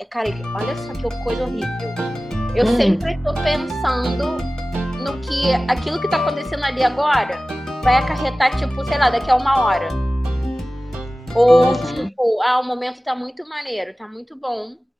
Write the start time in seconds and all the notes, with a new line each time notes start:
0.25 A#1 A#2 F5
0.44 D5
0.59 D3 A#3 C4 F4 A#4 D5
0.77 F5
0.94 F1 F2
1.11 F5
1.28 D3 A#3 C4 F4 A#4
1.47 C4 F4
1.61 A#1 A#2 G5
1.79 F5
1.96 D3 A#3 C4 F4 A#4 G5
2.15 F5
2.31 F1 A2 D5
2.49 C5
2.66 G2 C4 F4 A#4
3.00 F1 F2
3.35 F3 A3 C4 F4 A4 G5
3.53 C4 F4 F5
3.70 C2 C3 A5
3.89 G5
4.03 F3 A3 C4 F4 A4 F5
4.22 C4 F4 D#5
4.39 F1 F2 F5
4.58 F5
4.72 F3 A3 C4 F4 A4 C5
4.93 D5
5.07 C2 C3 D#5
5.27 C5
5.42 F3 A3 C4 F4 A4
5.76 D#2 D#3 D#5
5.96 D5
6.10 G3 A#3 D#4 G4 D5
6.29 D#5
6.45 A#1 A#2
6.63 D#5
6.79 G3 A#3 D#4 G4
7.13 D#2 D#3 G5
7.32 D#5
7.48 G3 A#3 D#4 G4 G5
7.67 D#4 G4 D#5
7.83 A#1 D#3 D5
8.01 C5
8.17 D3 D#4 G4
8.48 D5 D#5
8.52 C2 C3
8.70 D5
8.86 D#3 A#3 C4 G4 D5
9.05 D#5
9.21 G1 G2
9.39 D#5
9.55 D#3 A#3 C4 G4 D5
9.74 C5
9.90 C2 C3
10.24 D#3 A#3 C4 G4
10.43 C4 G4
10.59 G1 D3
10.93 C3 C4 G4
11.27 A#1 A#2 F5
11.48 D5
11.61 D3 A#3 C4 D4 F4 A#4 D5 F5 C6
11.82 F5
11.96 F2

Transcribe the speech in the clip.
Cara, olha só que coisa horrível. Eu hum. sempre tô pensando no que aquilo que tá acontecendo ali agora vai acarretar, tipo, sei lá, daqui a uma hora. Ou, uhum. tipo, ah, o momento tá muito maneiro, tá muito bom.